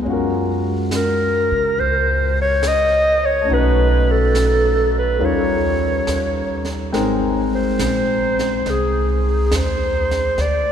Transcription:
0.02 1.47 F#2 medium
0.02 3.47 G#3 soft
0.02 3.44 C#4 soft
0.02 brush sweep soft
0.07 3.50 F4 soft
0.07 3.49 F#4 soft
0.13 3.53 A#4 soft
0.91 snare soft
0.91 hi-hat pedal medium
0.96 1.81 A#4 medium
1.52 1.76 C#3 medium
1.77 3.46 C#2 medium
1.77 2.38 C5 medium
1.77 brush sweep soft
2.42 2.69 C#5 medium
2.63 snare soft
2.63 hi-hat pedal medium
2.67 3.27 D#5 medium
3.26 3.55 C#5 medium
3.42 5.18 A3 soft
3.42 5.19 C#4 soft
3.48 5.18 B1 medium
3.48 5.18 D#4 soft
3.48 5.22 F#4 soft
3.48 brush sweep soft
3.53 5.23 B4 medium
3.53 4.13 B4 medium
4.11 4.96 A4 medium
4.35 snare soft
4.35 hi-hat pedal soft
4.98 5.27 B4 medium
5.19 6.03 D#2 medium
5.19 6.93 G3 soft
5.19 6.93 C#4 soft
5.19 6.91 D#4 soft
5.19 6.93 F4 soft
5.19 6.92 A#4 soft
5.19 brush sweep soft
5.25 6.69 C#5 medium
6.07 6.90 D#2 medium
6.07 snare soft
6.07 hi-hat pedal soft
6.65 snare soft
6.92 7.77 G#1 medium
6.92 9.35 G#3 medium
6.92 9.35 C4 soft
6.92 9.35 D#4 medium
6.92 9.36 A#4 medium
6.92 9.35 G5 medium
6.92 brush sweep soft
6.92 snare soft
7.55 8.72 C5 medium
7.79 8.63 A#1 medium
7.79 snare medium
7.79 hi-hat pedal soft
8.39 snare soft
8.66 9.49 C2 medium
8.66 brush sweep soft
8.66 snare soft
8.70 9.57 G#4 medium
9.51 10.35 D#2 medium
9.51 snare medium
9.51 hi-hat pedal soft
9.56 10.43 C5 medium
10.11 snare soft
10.37 10.72 D2 medium
10.37 10.72 D5 medium
10.37 brush sweep soft
10.37 snare soft

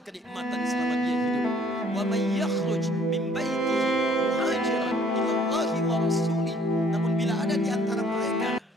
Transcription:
0.24 8.58 A3 medium
0.24 1.46 B3 medium
0.50 8.58 E4 medium
1.03 8.06 B4 medium
1.09 8.58 G4 medium
1.44 1.85 A3 medium
1.84 2.60 G3 medium
2.59 3.16 E3 medium
3.36 4.53 C4 loud
4.52 4.93 B3 medium
4.92 5.71 A3 medium
5.69 6.46 E3 medium
6.46 7.25 E3 medium
7.24 8.00 G3 medium
7.78 8.58 A4 medium
8.00 8.43 A3 medium
8.41 8.58 B3 medium

